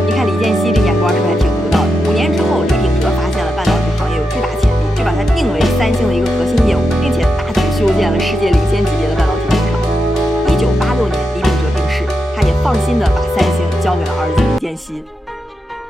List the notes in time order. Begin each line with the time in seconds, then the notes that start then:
Already playing: F#2 F#3 G#3 D4 D5
0.11 F#4 G#4 D5, ride
0.44 F#4 G#4 C#5 D5, ride
0.49 D5
0.76 G#2 F#4 G#4 D5, kick, snare, ride
1.08 F#4 G#4 A#4 B4 D5, ride
1.41 E4 F#4 G#4 D5, kick, ride
1.71 E2 G#3 D4 F#4 G#4 D5, snare, ride
1.76 E3
2.05 F#4 G#4 D5, ride
2.37 F#4 G#4 B4, ride
2.69 B1 F#3 G#3 D4 F#4 G#4 E5, kick, ride
3.01 F#4 G#4 D5, ride
3.33 F#4 G#4 D5, ride
3.65 A1 E3 G#3 D4 F#4 G#4 D5, snare, ride
3.98 F#4 G#4 C#5 D5, ride
4.05 D5
4.30 F#4 G#4 D5, ride
4.36 B4
4.55 G4
4.62 G#1 F#4 G#4 D5, kick, ride
4.71 B4
4.84 G4
4.96 F#4 G#4 E5, ride
5.01 E4
5.14 D4
5.28 F#4 G#4 E5, kick, ride
5.34 E4
5.49 D4
5.60 F#1 E3 G#3 D4 F#4 G#4 D5, snare, ride
5.67 B3
5.93 F#4 G#4 D5, ride
5.99 B3
6.25 F#4 G#4 D5, ride
6.57 E1 F#4 G#4 D5, kick, ride
6.64 F#3 G#3 D4
6.91 F#4 G#4 D5, ride
7.22 F#4 G#4 D5, kick, ride
7.55 F#1 C#4 D4 F#4 G#4 D5, snare, ride
7.59 E3 G#3 D4
7.87 F#4 G#4 E5, ride
7.93 F#3 G#3 D4 E4
8.18 F#4 G#4 D5, ride
8.29 G4
8.52 G#1 F#4 G#4 D5, kick, snare, ride
8.84 F#4 G#4 D5, ride
8.94 E4
9.16 F#4 G#4 C#5, kick, ride
9.28 G4
9.48 A1 D4 F#4 G#4 D5, ride
9.52 E3 G#3, snare
9.58 B4
9.82 F#4 G#4 D5, ride
9.87 E4 G#4
10.14 F#4 G#4 D5, ride
10.45 B1 F#3 G#3 D4 F#4 G#4 D5, kick, ride
10.80 F#4 G#4 D5, ride
11.11 F#4 G#4 D5, ride
11.42 C#2 E3 G#3 D4 F#4 G#4 B4, ride
11.47 snare
11.74 F#4 G#4 D5, ride
12.07 F#4 G#4 D5, ride
12.40 D2 F#4 G#4 A#4 B4 D5, kick, snare, ride
12.72 F#4 G#4 D5, ride
12.78 G4
13.05 F#4 G#4 D5, kick, ride
13.11 B4
13.39 E2 E3 G#3 D4 F#4 G#4 A#4 D5, snare, ride
13.46 B4
13.71 F#4 G#4 D5, ride
13.75 G4
14.04 F#4 G#4 D5, ride
14.11 B4
14.37 A2 G3 B3 C#4 G4 B4 C#5, kick, ride
14.41 B3 C#4 G4 A4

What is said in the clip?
你看李健熙这眼光是不是还挺独到的？五年之后，李秉哲发现了半导体行业有巨大潜力，就把它定为三星的一个核心业务，并且大举修建了世界领先级别的半导体工厂。一九八六年，李秉哲病逝，他也放心的把三星交给了儿子李健熙。